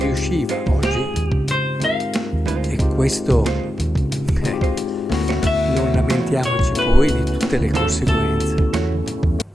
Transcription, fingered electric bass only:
0.00 0.37 C#2 medium
0.68 0.94 C#2 medium
1.16 1.30 D#2 medium
1.32 1.86 C#3 medium
2.33 2.44 D#2 medium
2.47 2.74 D2 medium
2.80 3.06 C#2 loud
3.31 3.58 C#2 medium
3.79 3.94 D#2 loud
3.96 4.50 C#3 medium
5.11 5.38 D2 loud
5.44 6.10 D2 loud
6.10 6.37 E2 medium
6.60 6.72 B1 medium
7.09 7.35 C#2 medium
7.60 7.74 D2 medium
7.74 8.01 D#2 medium
8.08 8.61 D2 medium
8.74 9.00 E2 medium
9.24 9.36 E2 medium

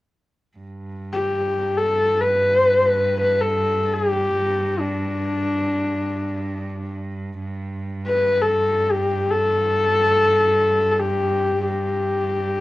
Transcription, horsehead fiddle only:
1.13 1.79 G4 medium
1.77 2.23 A4 medium
2.21 3.20 B4 medium
3.21 3.43 B4 medium
3.41 3.96 A4 medium
3.94 4.81 G4 medium
4.80 6.90 D4 medium
8.08 8.43 B4 medium
8.42 8.93 A4 medium
8.91 9.33 G4 medium
9.31 10.91 A4 medium
10.91 11.02 A4 soft
11.00 11.68 G4 medium
11.68 12.60 G4 medium

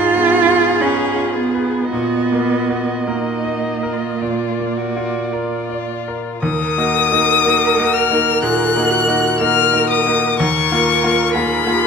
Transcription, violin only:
0.00 1.91 G#4 medium
1.92 2.93 F#4 medium
3.06 3.94 D#4 medium
3.93 4.79 F4 soft
4.78 5.35 F#4 medium
5.33 6.42 F4 soft
6.43 7.96 D#6 loud
7.94 8.43 F6 medium
8.43 9.39 F#6 medium
9.40 9.89 F6 loud
9.90 10.38 D#6 medium
10.40 11.33 C#6 medium
11.34 11.87 B5 loud

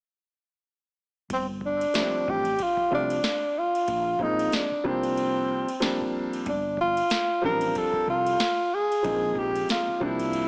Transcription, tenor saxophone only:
1.33 1.47 C4 medium
1.66 2.32 D4 loud
2.30 2.64 G4 medium
2.63 2.93 F4 medium
2.95 3.60 D4 medium
3.58 4.24 F4 loud
4.23 4.57 D#4 medium
4.55 4.86 D4 medium
4.87 6.11 C4 medium
6.49 6.78 D4 medium
6.81 7.40 F4 loud
7.45 7.79 A#4 medium
7.78 8.09 A4 medium
8.10 8.76 F4 loud
8.75 9.40 G#4 loud
9.39 9.70 G4 medium
9.71 10.05 F4 medium
10.03 10.48 E4 medium

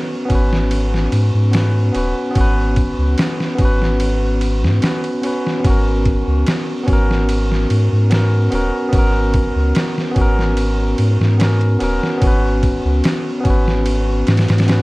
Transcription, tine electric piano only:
0.00 0.23 B3 medium
0.00 0.25 C#4 medium
0.00 0.27 F#4 medium
0.00 0.29 B4 loud
0.25 1.47 B3 loud
0.25 1.49 C#4 medium
0.32 1.51 F#4 medium
0.32 1.52 B4 medium
1.51 1.89 B3 medium
1.51 1.90 C#4 medium
1.51 1.90 F#4 medium
1.56 1.91 B4 medium
1.92 2.30 B3 medium
1.92 2.31 C#4 medium
1.92 2.32 F#4 medium
1.97 2.32 B4 medium
2.31 3.52 B3 loud
2.31 3.54 C#4 medium
2.38 3.55 F#4 medium
2.38 3.57 B4 loud
3.55 4.77 B3 medium
3.55 4.78 C#4 medium
3.62 4.80 F#4 medium
3.62 4.81 B4 loud
4.81 5.18 B3 medium
4.81 5.19 C#4 medium
4.81 5.20 F#4 medium
4.86 5.20 B4 medium
5.22 5.59 B3 medium
5.22 5.60 C#4 medium
5.22 5.61 F#4 medium
5.27 5.61 B4 medium
5.60 6.81 B3 medium
5.60 6.83 C#4 medium
5.67 6.84 F#4 medium
5.67 6.86 A#4 loud
6.83 8.05 B3 medium
6.83 8.07 C#4 medium
6.90 8.08 F#4 medium
6.90 8.10 A#4 loud
8.10 8.47 B3 medium
8.10 8.48 C#4 medium
8.10 8.48 F#4 medium
8.14 8.49 A#4 medium
8.50 8.88 B3 medium
8.50 8.89 C#4 medium
8.50 8.89 F#4 medium
8.55 8.90 A#4 medium
8.89 10.10 B3 medium
8.89 10.11 C#4 medium
8.95 10.13 F#4 medium
8.95 10.15 A#4 loud
10.11 11.33 B3 medium
10.11 11.35 C#4 medium
10.18 11.37 F#4 medium
10.18 11.38 A#4 loud
11.38 11.75 B3 medium
11.38 11.76 C#4 medium
11.38 11.77 F#4 medium
11.43 11.78 A#4 medium
11.79 12.16 B3 medium
11.79 12.17 C#4 medium
11.79 12.18 F#4 medium
11.84 12.19 A#4 medium
12.18 13.39 B3 medium
12.18 13.40 C#4 medium
12.24 13.42 F#4 medium
12.24 13.43 B4 loud
13.40 14.62 B3 loud
13.40 14.64 C#4 medium
13.47 14.65 F#4 medium
13.47 14.67 B4 loud
14.67 14.82 B3 medium
14.67 14.82 C#4 medium
14.67 14.82 F#4 medium
14.72 14.82 B4 medium

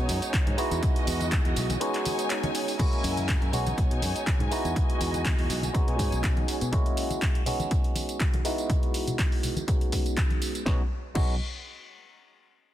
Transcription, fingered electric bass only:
0.09 0.18 F#2 loud
0.47 0.55 G#2 medium
0.71 0.79 E2 loud
1.07 1.39 E2 loud
1.45 1.53 E2 medium
1.56 1.75 B1 medium
3.04 3.36 F#2 loud
3.42 3.50 F#2 medium
3.53 3.72 B1 medium
3.78 3.87 B1 medium
3.91 3.99 B2 medium
4.02 4.12 F#2 medium
4.40 4.48 G#2 medium
4.65 4.73 E2 medium
5.01 5.33 E2 medium
5.39 5.47 E2 medium
5.50 5.68 B1 medium
5.88 5.99 B2 medium
5.99 6.09 G#2 loud
6.12 6.43 B1 medium
6.48 muted fingered electric bass stroke soft
6.62 6.70 B2 medium
10.66 10.81 B1 medium
11.15 11.38 B1 medium

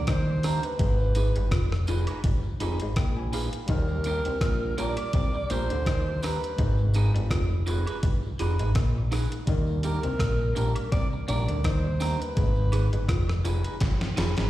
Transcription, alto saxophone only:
0.00 0.12 D5 loud
0.10 0.67 C5 loud
0.65 1.73 B4 medium
3.71 4.75 A#4 loud
4.78 5.52 D5 loud
5.51 6.24 C5 loud
6.23 6.95 B4 medium
9.84 10.88 A#4 loud
10.92 11.08 D5 loud
11.29 11.68 D5 loud
11.66 12.23 C5 medium
12.21 13.29 B4 medium

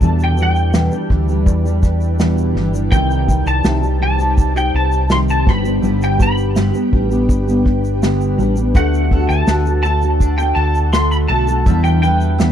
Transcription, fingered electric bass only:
0.00 0.88 E2 loud
1.10 1.46 D2 loud
1.46 2.52 E2 medium
2.55 2.89 G1 medium
2.92 3.43 C2 loud
3.46 3.63 C2 medium
3.65 4.70 C2 medium
4.74 5.48 C2 loud
5.47 5.81 G1 loud
5.83 6.71 G1 loud
6.93 7.26 A1 loud
7.29 8.34 G1 medium
8.38 8.75 A1 medium
8.75 9.26 D2 loud
9.29 9.46 D2 medium
9.47 10.53 D2 medium
10.56 11.26 D2 medium
11.29 11.63 B1 medium
11.66 12.51 E2 medium

